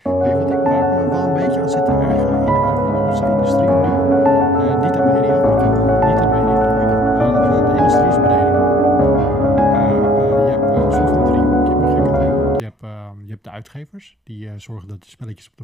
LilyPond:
<<
  \new Staff \with { instrumentName = "Grand piano" } { \time 3/4 \key fis \minor \tempo 4 = 100 << { r4 a''8 r4. | r4 b''8 r4. | r4 a''8 r4. | r4 a''8 r4. |
r4 gis''8 r4. | r4 gis''8 r4. | r16 fis''16 r4. r16 eis''16 r8 | } \\ { cis''16 <cis'' fis''>16 a'16 <cis'' fis''>16 r16 <cis'' fis''>16 a'16 <cis'' fis''>16 fis''16 <cis'' fis''>16 a'16 <cis'' fis''>16 | cis''16 <cis'' eis''>16 b'16 <cis'' eis''>16 r16 <cis'' eis''>16 b'16 <cis'' eis''>16 eis''16 <cis'' eis''>16 b'16 <cis'' eis''>16 | cis''16 <cis'' fis''>16 a'16 <cis'' fis''>16 r16 <cis'' fis''>16 a'16 <cis'' fis''>16 fis''16 <cis'' fis''>16 a'16 <cis'' fis''>16 | cis''16 <cis'' fis''>16 a'16 <cis'' fis''>16 r16 <cis'' fis''>16 a'16 <cis'' fis''>16 fis''16 <cis'' fis''>16 a'16 <cis'' fis''>16 |
d''16 <d'' fis''>16 gis'16 <d'' fis''>16 r16 <d'' fis''>16 gis'16 <d'' fis''>16 fis''16 <d'' fis''>16 gis'16 <d'' fis''>16 | cis''16 <cis'' eis''>16 gis'16 <cis'' eis''>16 r16 <cis'' eis''>16 gis'16 <cis'' eis''>16 eis''16 <cis'' eis''>16 gis'16 <cis'' eis''>16 | b'16 b'16 fis'16 <b' fis''>16 fis''16 <b' fis''>16 fis'16 <b' fis''>16 cis''16 cis''16 gis'16 <cis'' eis''>16 | } >> }
  \new Staff \with { instrumentName = "Grand piano" } { \clef bass \time 3/4 \key fis \minor \tuplet 3/2 { fis,8 cis8 cis'8 cis4 cis8~ cis8 cis8 cis'8 } | \tuplet 3/2 { cis,8 gis,8 cis'8 gis,4 gis,8~ gis,8 gis,8 cis'8 } | \tuplet 3/2 { fis,8 cis8 cis'8 cis4 cis8~ cis8 cis8 cis'8 } | \tuplet 3/2 { a,,8 a,8 cis'8 a,4 a,8~ a,8 a,8 cis'8 } |
\tuplet 3/2 { b,,8 fis,8 d'8 fis,4 fis,8~ fis,8 fis,8 d'8 } | \tuplet 3/2 { cis,8 gis,8 cis'8 gis,4 gis,8~ gis,8 gis,8 cis'8 } | \tuplet 3/2 { d,8 d8 b8 d4 d8 cis,8 cis'4 } | }
>>